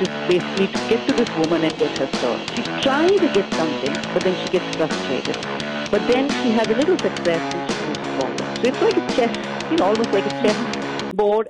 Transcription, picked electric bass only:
X:1
M:4/4
L:1/8
Q:1/4=173
K:Dlyd
V:1 name="Picked electric bass" clef=bass
D,,2 D,,2 B,,2 D,, A,,, | A,,,2 F,,,2 E,,,2 E,,, E,, | D,,2 D,,2 B,,2 D,, A,,, | A,,,2 A,,,2 F,,2 A,,, C,, |
D,,2 D,,2 B,,2 D,, =C,, | C,, C,, C,2 C,, C,, C,, C,, | C,,2 C,, B,, F,, C,, C,, C,, | C,, C,, C,2 C,, C,, C,, C,, |]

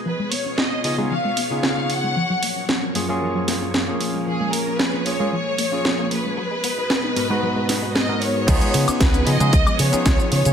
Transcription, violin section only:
X:1
M:4/4
L:1/8
Q:1/4=114
K:C#mix
V:1 name="Violin section"
B c d d e2 e f- | f2 z6 | G A B c c3 B- | B6 d c- |
c2 B d2 c2 c |]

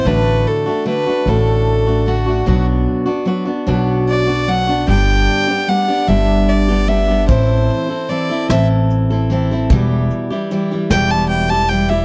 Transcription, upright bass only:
X:1
M:6/8
L:1/8
Q:3/8=50
K:Ador
V:1 name="Upright bass" clef=bass
A,,, z2 A,,,3 | B,,, z2 B,,,3 | G,,, z2 G,,,3 | A,,, z2 A,,,3 |
E,,, z2 E,,,3 |]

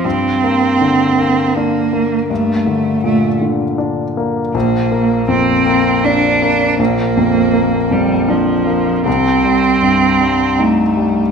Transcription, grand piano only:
X:1
M:3/4
L:1/8
Q:1/4=80
K:Bb
V:1 name="Grand piano" clef=bass
G,, B, D, B, D B, | G,, D, B,, D, D B, | B,,, B, F,, B, D B, | B,,, F,, B, F,, D B, |
C,, G, G,, G, E G, |]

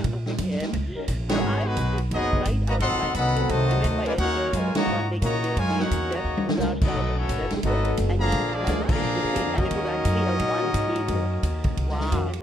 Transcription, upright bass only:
X:1
M:4/4
L:1/8
Q:"Swing" 1/4=174
K:Ebm
V:1 name="Upright bass" clef=bass
B,,2 G,, z D,, z B,,,2 | A,,,2 C,,2 G,,,2 A,,,2 | (3=A,,, ^F,,, E,,, =C,,2 C,,2 =D,,2 | E,,2 G,, z A,,2 B,,2 |
G,,2 _F,,2 E,,2 D,,2 | =B,,,2 (3=A,,, ^F,,, ^D,,, _A,,,2 F,,,2 | B,,,2 =D,,2 B,,, z F,,2 | E,,2 G,,2 B,,2 A,,2 |
G,,2 E,,2 D,,2 F,,2 |]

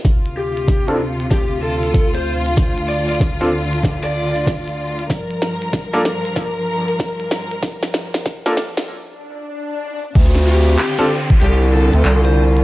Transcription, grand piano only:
X:1
M:4/4
L:1/16
Q:"Swing 16ths" 1/4=95
K:Dm
V:1 name="Grand piano"
z4 z [CDFA] z8 z2 | z4 z [CDFA] z8 z2 | z4 z [B,DFA] z8 z2 | z4 z [B,DFA] z8 z2 |
z4 z [CDFA] z8 z2 |]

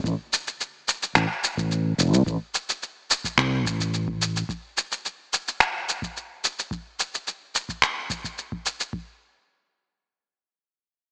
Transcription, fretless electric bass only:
X:1
M:4/4
L:1/16
Q:1/4=108
K:Am
V:1 name="Fretless electric bass" clef=bass
A,,, z6 z A,,, z2 A,,,2 z E,,, C,, | A,,, z6 z C,,2 A,,,4- A,,, z | z16 | z16 |
z16 |]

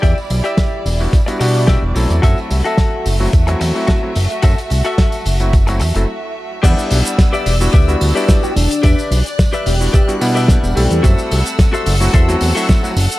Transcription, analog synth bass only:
X:1
M:4/4
L:1/16
Q:1/4=109
K:Em
V:1 name="Analog synth bass" clef=bass
E,, z B,,, z3 E,,,2 z2 B,,3 E,,, B,,, E,, | F,, z C,, z3 F,,,2 E,,2 E,, z3 F,,, z | F,, z C,, z3 F,,,4 E,, F,,, z4 | E,, z B,,, z3 E,,,2 D,,2 D,, z3 E,,, z |
E,, z B,,, z3 E,,,2 z2 B,,3 E,,, B,,, E,, | F,, z C,, z3 F,,,2 E,,2 E,, z3 F,,, z |]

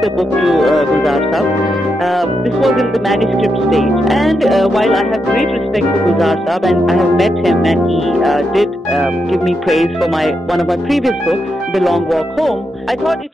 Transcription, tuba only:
X:1
M:4/4
L:1/16
Q:1/4=109
K:Cphr
V:1 name="Tuba" clef=bass
C,,3 C,,3 C,,4 G,,4 z2 | =B,,,3 B,,,3 B,,,4 =D,,6 | C,,3 C,,3 C,,4 G,,4 z2 | F,,3 F,,3 F,,4 C,,6 |
[K:Fm] F,,6 C,, F,,3 F,,2 F,,4 | C,,4 z2 G,, C,,3 C,,2 C,,4 |]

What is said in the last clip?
the book to uh, Gulzar Saab. Hmm. Uh, this was in the manuscript stage. And uh, while I have great respect for Gulzar Saab and I have met him and he uh, did uh, give me praise for my one of my previous books, The Long Walk Home, I thought it